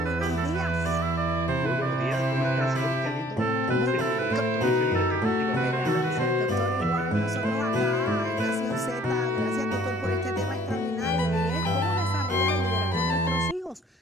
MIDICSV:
0, 0, Header, 1, 5, 480
1, 0, Start_track
1, 0, Key_signature, 1, "minor"
1, 0, Tempo, 627615
1, 1134, Time_signature, 3, 2, 24, 8
1, 5924, Tempo, 654308
1, 8324, Tempo, 635593
1, 10206, End_track
2, 0, Start_track
2, 0, Title_t, "Oboe"
2, 0, Program_c, 0, 68
2, 41, Note_on_c, 0, 71, 69
2, 154, Note_off_c, 0, 71, 0
2, 158, Note_on_c, 0, 67, 74
2, 215, Note_off_c, 0, 67, 0
2, 288, Note_on_c, 0, 69, 67
2, 342, Note_off_c, 0, 69, 0
2, 416, Note_on_c, 0, 71, 76
2, 656, Note_on_c, 0, 74, 85
2, 667, Note_off_c, 0, 71, 0
2, 780, Note_on_c, 0, 76, 71
2, 791, Note_off_c, 0, 74, 0
2, 890, Note_off_c, 0, 76, 0
2, 895, Note_on_c, 0, 74, 80
2, 1130, Note_off_c, 0, 74, 0
2, 1134, Note_on_c, 0, 72, 84
2, 1268, Note_on_c, 0, 71, 76
2, 1280, Note_off_c, 0, 72, 0
2, 1382, Note_off_c, 0, 71, 0
2, 1387, Note_on_c, 0, 74, 76
2, 1627, Note_on_c, 0, 72, 66
2, 1639, Note_off_c, 0, 74, 0
2, 1863, Note_off_c, 0, 72, 0
2, 1868, Note_on_c, 0, 71, 76
2, 1993, Note_on_c, 0, 69, 68
2, 2005, Note_off_c, 0, 71, 0
2, 2115, Note_on_c, 0, 67, 72
2, 2126, Note_off_c, 0, 69, 0
2, 2422, Note_off_c, 0, 67, 0
2, 2599, Note_on_c, 0, 69, 82
2, 2812, Note_off_c, 0, 69, 0
2, 2831, Note_on_c, 0, 71, 82
2, 2941, Note_off_c, 0, 71, 0
2, 2959, Note_on_c, 0, 72, 80
2, 3065, Note_on_c, 0, 69, 86
2, 3076, Note_off_c, 0, 72, 0
2, 3203, Note_on_c, 0, 71, 74
2, 3215, Note_off_c, 0, 69, 0
2, 3311, Note_on_c, 0, 72, 79
2, 3323, Note_off_c, 0, 71, 0
2, 3546, Note_on_c, 0, 71, 76
2, 3558, Note_off_c, 0, 72, 0
2, 3774, Note_off_c, 0, 71, 0
2, 3786, Note_on_c, 0, 69, 77
2, 3909, Note_on_c, 0, 67, 67
2, 3920, Note_off_c, 0, 69, 0
2, 4017, Note_on_c, 0, 69, 74
2, 4028, Note_off_c, 0, 67, 0
2, 4251, Note_off_c, 0, 69, 0
2, 4256, Note_on_c, 0, 71, 83
2, 4369, Note_off_c, 0, 71, 0
2, 4381, Note_on_c, 0, 72, 71
2, 4497, Note_on_c, 0, 69, 81
2, 4508, Note_off_c, 0, 72, 0
2, 4610, Note_off_c, 0, 69, 0
2, 4615, Note_on_c, 0, 71, 60
2, 4730, Note_off_c, 0, 71, 0
2, 4736, Note_on_c, 0, 72, 74
2, 4968, Note_off_c, 0, 72, 0
2, 4979, Note_on_c, 0, 74, 69
2, 5213, Note_on_c, 0, 76, 78
2, 5225, Note_off_c, 0, 74, 0
2, 5337, Note_on_c, 0, 78, 68
2, 5349, Note_off_c, 0, 76, 0
2, 5451, Note_off_c, 0, 78, 0
2, 5461, Note_on_c, 0, 71, 70
2, 5696, Note_on_c, 0, 72, 78
2, 5708, Note_off_c, 0, 71, 0
2, 5829, Note_on_c, 0, 74, 69
2, 5840, Note_off_c, 0, 72, 0
2, 5927, Note_off_c, 0, 74, 0
2, 5931, Note_on_c, 0, 71, 72
2, 6043, Note_off_c, 0, 71, 0
2, 6057, Note_on_c, 0, 72, 63
2, 6163, Note_on_c, 0, 74, 71
2, 6174, Note_off_c, 0, 72, 0
2, 6278, Note_off_c, 0, 74, 0
2, 6290, Note_on_c, 0, 72, 65
2, 6398, Note_off_c, 0, 72, 0
2, 6403, Note_on_c, 0, 71, 67
2, 6508, Note_off_c, 0, 71, 0
2, 6643, Note_on_c, 0, 69, 62
2, 6757, Note_off_c, 0, 69, 0
2, 6775, Note_on_c, 0, 67, 58
2, 6880, Note_on_c, 0, 66, 65
2, 6891, Note_off_c, 0, 67, 0
2, 8091, Note_off_c, 0, 66, 0
2, 8327, Note_on_c, 0, 71, 47
2, 8809, Note_on_c, 0, 76, 55
2, 8821, Note_off_c, 0, 71, 0
2, 9291, Note_on_c, 0, 79, 64
2, 9303, Note_off_c, 0, 76, 0
2, 9766, Note_off_c, 0, 79, 0
2, 9771, Note_on_c, 0, 81, 59
2, 10206, Note_off_c, 0, 81, 0
2, 10206, End_track
3, 0, Start_track
3, 0, Title_t, "Violin"
3, 0, Program_c, 1, 40
3, 0, Note_on_c, 1, 59, 55
3, 161, Note_off_c, 1, 59, 0
3, 168, Note_on_c, 1, 64, 62
3, 1589, Note_off_c, 1, 64, 0
3, 1617, Note_on_c, 1, 64, 71
3, 2091, Note_off_c, 1, 64, 0
3, 2100, Note_on_c, 1, 64, 65
3, 2339, Note_on_c, 1, 62, 60
3, 2351, Note_off_c, 1, 64, 0
3, 2580, Note_off_c, 1, 62, 0
3, 2592, Note_on_c, 1, 60, 63
3, 3052, Note_off_c, 1, 60, 0
3, 3062, Note_on_c, 1, 64, 65
3, 3529, Note_on_c, 1, 63, 77
3, 3541, Note_off_c, 1, 64, 0
3, 4002, Note_off_c, 1, 63, 0
3, 4006, Note_on_c, 1, 66, 70
3, 4951, Note_off_c, 1, 66, 0
3, 4969, Note_on_c, 1, 59, 59
3, 5438, Note_on_c, 1, 64, 66
3, 5450, Note_off_c, 1, 59, 0
3, 6866, Note_off_c, 1, 64, 0
3, 6871, Note_on_c, 1, 63, 54
3, 7304, Note_off_c, 1, 63, 0
3, 7361, Note_on_c, 1, 63, 51
3, 7420, Note_off_c, 1, 63, 0
3, 7601, Note_on_c, 1, 64, 52
3, 7734, Note_on_c, 1, 66, 53
3, 7745, Note_off_c, 1, 64, 0
3, 7841, Note_on_c, 1, 63, 53
3, 7852, Note_off_c, 1, 66, 0
3, 7976, Note_on_c, 1, 64, 46
3, 7987, Note_off_c, 1, 63, 0
3, 8083, Note_off_c, 1, 64, 0
3, 8087, Note_on_c, 1, 66, 50
3, 8315, Note_off_c, 1, 66, 0
3, 8319, Note_on_c, 1, 79, 74
3, 8436, Note_off_c, 1, 79, 0
3, 8454, Note_on_c, 1, 83, 62
3, 8501, Note_off_c, 1, 83, 0
3, 8564, Note_on_c, 1, 81, 62
3, 8686, Note_off_c, 1, 81, 0
3, 8698, Note_on_c, 1, 83, 69
3, 8803, Note_on_c, 1, 79, 68
3, 8814, Note_off_c, 1, 83, 0
3, 8930, Note_on_c, 1, 81, 66
3, 8941, Note_off_c, 1, 79, 0
3, 9042, Note_on_c, 1, 83, 66
3, 9054, Note_off_c, 1, 81, 0
3, 9288, Note_off_c, 1, 83, 0
3, 9295, Note_on_c, 1, 84, 86
3, 9429, Note_on_c, 1, 86, 67
3, 9441, Note_off_c, 1, 84, 0
3, 9533, Note_off_c, 1, 86, 0
3, 9537, Note_on_c, 1, 84, 73
3, 9768, Note_off_c, 1, 84, 0
3, 9772, Note_on_c, 1, 83, 76
3, 9896, Note_on_c, 1, 81, 67
3, 9907, Note_off_c, 1, 83, 0
3, 10021, Note_on_c, 1, 84, 72
3, 10033, Note_off_c, 1, 81, 0
3, 10206, Note_off_c, 1, 84, 0
3, 10206, End_track
4, 0, Start_track
4, 0, Title_t, "Harpsichord"
4, 0, Program_c, 2, 6
4, 0, Note_on_c, 2, 40, 43
4, 175, Note_on_c, 2, 59, 35
4, 176, Note_on_c, 2, 64, 34
4, 179, Note_on_c, 2, 67, 36
4, 521, Note_off_c, 2, 59, 0
4, 522, Note_off_c, 2, 64, 0
4, 524, Note_off_c, 2, 67, 0
4, 654, Note_on_c, 2, 59, 33
4, 656, Note_on_c, 2, 64, 34
4, 656, Note_on_c, 2, 67, 34
4, 1001, Note_off_c, 2, 59, 0
4, 1002, Note_off_c, 2, 64, 0
4, 1002, Note_off_c, 2, 67, 0
4, 1106, Note_off_c, 2, 40, 0
4, 1134, Note_on_c, 2, 48, 43
4, 1616, Note_on_c, 2, 60, 36
4, 1622, Note_on_c, 2, 64, 35
4, 1624, Note_on_c, 2, 67, 38
4, 1965, Note_off_c, 2, 60, 0
4, 1968, Note_off_c, 2, 64, 0
4, 1970, Note_off_c, 2, 67, 0
4, 2106, Note_on_c, 2, 60, 38
4, 2111, Note_on_c, 2, 64, 38
4, 2111, Note_on_c, 2, 67, 34
4, 2450, Note_off_c, 2, 60, 0
4, 2454, Note_off_c, 2, 64, 0
4, 2454, Note_off_c, 2, 67, 0
4, 2551, Note_off_c, 2, 48, 0
4, 2579, Note_on_c, 2, 45, 44
4, 2794, Note_off_c, 2, 45, 0
4, 2813, Note_on_c, 2, 47, 47
4, 3029, Note_off_c, 2, 47, 0
4, 3051, Note_on_c, 2, 60, 39
4, 3051, Note_on_c, 2, 64, 38
4, 3053, Note_on_c, 2, 48, 47
4, 3057, Note_on_c, 2, 69, 38
4, 3267, Note_off_c, 2, 48, 0
4, 3292, Note_on_c, 2, 45, 53
4, 3392, Note_off_c, 2, 60, 0
4, 3393, Note_off_c, 2, 64, 0
4, 3396, Note_off_c, 2, 69, 0
4, 3504, Note_off_c, 2, 45, 0
4, 3526, Note_on_c, 2, 59, 33
4, 3528, Note_on_c, 2, 47, 42
4, 3530, Note_on_c, 2, 63, 39
4, 3535, Note_on_c, 2, 66, 35
4, 3741, Note_off_c, 2, 47, 0
4, 3762, Note_on_c, 2, 42, 47
4, 3973, Note_off_c, 2, 59, 0
4, 3974, Note_off_c, 2, 63, 0
4, 3977, Note_off_c, 2, 66, 0
4, 3978, Note_off_c, 2, 42, 0
4, 3993, Note_on_c, 2, 45, 46
4, 4215, Note_off_c, 2, 45, 0
4, 4241, Note_on_c, 2, 48, 47
4, 4460, Note_off_c, 2, 48, 0
4, 4476, Note_on_c, 2, 51, 42
4, 4480, Note_on_c, 2, 59, 35
4, 4481, Note_on_c, 2, 63, 39
4, 4482, Note_on_c, 2, 66, 37
4, 4698, Note_off_c, 2, 51, 0
4, 4718, Note_on_c, 2, 47, 49
4, 4829, Note_off_c, 2, 59, 0
4, 4830, Note_off_c, 2, 63, 0
4, 4831, Note_off_c, 2, 66, 0
4, 4939, Note_off_c, 2, 47, 0
4, 4959, Note_on_c, 2, 43, 42
4, 4963, Note_on_c, 2, 59, 33
4, 4965, Note_on_c, 2, 64, 35
4, 4966, Note_on_c, 2, 67, 33
4, 5179, Note_off_c, 2, 43, 0
4, 5200, Note_on_c, 2, 40, 49
4, 5413, Note_off_c, 2, 59, 0
4, 5414, Note_off_c, 2, 64, 0
4, 5415, Note_off_c, 2, 67, 0
4, 5418, Note_off_c, 2, 40, 0
4, 5441, Note_on_c, 2, 44, 45
4, 5659, Note_off_c, 2, 44, 0
4, 5683, Note_on_c, 2, 45, 45
4, 5901, Note_off_c, 2, 45, 0
4, 5913, Note_on_c, 2, 62, 38
4, 5914, Note_on_c, 2, 47, 46
4, 5918, Note_on_c, 2, 64, 40
4, 6129, Note_off_c, 2, 47, 0
4, 6156, Note_on_c, 2, 44, 40
4, 6255, Note_off_c, 2, 62, 0
4, 6258, Note_off_c, 2, 64, 0
4, 6369, Note_off_c, 2, 44, 0
4, 6385, Note_on_c, 2, 45, 38
4, 6388, Note_on_c, 2, 60, 31
4, 6391, Note_on_c, 2, 64, 28
4, 6604, Note_off_c, 2, 45, 0
4, 6627, Note_on_c, 2, 48, 47
4, 6843, Note_off_c, 2, 60, 0
4, 6845, Note_off_c, 2, 64, 0
4, 6849, Note_off_c, 2, 48, 0
4, 6875, Note_on_c, 2, 47, 43
4, 7096, Note_off_c, 2, 47, 0
4, 7123, Note_on_c, 2, 45, 39
4, 7341, Note_off_c, 2, 45, 0
4, 7369, Note_on_c, 2, 43, 36
4, 7371, Note_on_c, 2, 59, 33
4, 7373, Note_on_c, 2, 63, 37
4, 7585, Note_off_c, 2, 43, 0
4, 7608, Note_on_c, 2, 42, 40
4, 7716, Note_off_c, 2, 59, 0
4, 7718, Note_off_c, 2, 63, 0
4, 7824, Note_off_c, 2, 42, 0
4, 7851, Note_on_c, 2, 43, 39
4, 7851, Note_on_c, 2, 59, 34
4, 7854, Note_on_c, 2, 63, 34
4, 8066, Note_off_c, 2, 43, 0
4, 8096, Note_on_c, 2, 45, 41
4, 8195, Note_off_c, 2, 59, 0
4, 8197, Note_off_c, 2, 63, 0
4, 8307, Note_off_c, 2, 45, 0
4, 8331, Note_on_c, 2, 40, 46
4, 8784, Note_off_c, 2, 40, 0
4, 8812, Note_on_c, 2, 43, 42
4, 8814, Note_on_c, 2, 59, 36
4, 8816, Note_on_c, 2, 64, 38
4, 9160, Note_off_c, 2, 59, 0
4, 9161, Note_off_c, 2, 64, 0
4, 9263, Note_off_c, 2, 43, 0
4, 9292, Note_on_c, 2, 42, 39
4, 9292, Note_on_c, 2, 59, 36
4, 9292, Note_on_c, 2, 64, 36
4, 9636, Note_off_c, 2, 59, 0
4, 9636, Note_off_c, 2, 64, 0
4, 9739, Note_off_c, 2, 42, 0
4, 9764, Note_on_c, 2, 40, 41
4, 10206, Note_off_c, 2, 40, 0
4, 10206, End_track
5, 0, Start_track
5, 0, Title_t, "Cello"
5, 0, Program_c, 3, 42
5, 0, Note_on_c, 3, 40, 63
5, 1139, Note_on_c, 3, 48, 62
5, 1151, Note_off_c, 3, 40, 0
5, 2575, Note_off_c, 3, 48, 0
5, 2579, Note_on_c, 3, 45, 71
5, 2801, Note_off_c, 3, 45, 0
5, 2815, Note_on_c, 3, 47, 60
5, 3037, Note_off_c, 3, 47, 0
5, 3050, Note_on_c, 3, 48, 59
5, 3272, Note_off_c, 3, 48, 0
5, 3289, Note_on_c, 3, 45, 64
5, 3510, Note_off_c, 3, 45, 0
5, 3524, Note_on_c, 3, 47, 57
5, 3746, Note_off_c, 3, 47, 0
5, 3758, Note_on_c, 3, 42, 57
5, 3984, Note_off_c, 3, 42, 0
5, 3994, Note_on_c, 3, 45, 67
5, 4223, Note_off_c, 3, 45, 0
5, 4235, Note_on_c, 3, 48, 65
5, 4464, Note_off_c, 3, 48, 0
5, 4477, Note_on_c, 3, 51, 64
5, 4706, Note_off_c, 3, 51, 0
5, 4722, Note_on_c, 3, 47, 55
5, 4948, Note_off_c, 3, 47, 0
5, 4965, Note_on_c, 3, 43, 55
5, 5189, Note_off_c, 3, 43, 0
5, 5206, Note_on_c, 3, 40, 50
5, 5429, Note_off_c, 3, 40, 0
5, 5442, Note_on_c, 3, 44, 74
5, 5666, Note_off_c, 3, 44, 0
5, 5687, Note_on_c, 3, 45, 58
5, 5910, Note_off_c, 3, 45, 0
5, 5926, Note_on_c, 3, 47, 62
5, 6143, Note_off_c, 3, 47, 0
5, 6158, Note_on_c, 3, 44, 53
5, 6377, Note_off_c, 3, 44, 0
5, 6394, Note_on_c, 3, 45, 48
5, 6615, Note_off_c, 3, 45, 0
5, 6628, Note_on_c, 3, 48, 53
5, 6856, Note_off_c, 3, 48, 0
5, 6872, Note_on_c, 3, 47, 55
5, 7102, Note_off_c, 3, 47, 0
5, 7118, Note_on_c, 3, 45, 53
5, 7346, Note_off_c, 3, 45, 0
5, 7363, Note_on_c, 3, 43, 48
5, 7589, Note_off_c, 3, 43, 0
5, 7604, Note_on_c, 3, 42, 53
5, 7829, Note_off_c, 3, 42, 0
5, 7846, Note_on_c, 3, 43, 47
5, 8071, Note_off_c, 3, 43, 0
5, 8085, Note_on_c, 3, 45, 52
5, 8309, Note_off_c, 3, 45, 0
5, 8327, Note_on_c, 3, 40, 56
5, 8806, Note_on_c, 3, 43, 52
5, 8817, Note_off_c, 3, 40, 0
5, 9287, Note_off_c, 3, 43, 0
5, 9292, Note_on_c, 3, 42, 54
5, 9764, Note_on_c, 3, 40, 63
5, 9776, Note_off_c, 3, 42, 0
5, 10206, Note_off_c, 3, 40, 0
5, 10206, End_track
0, 0, End_of_file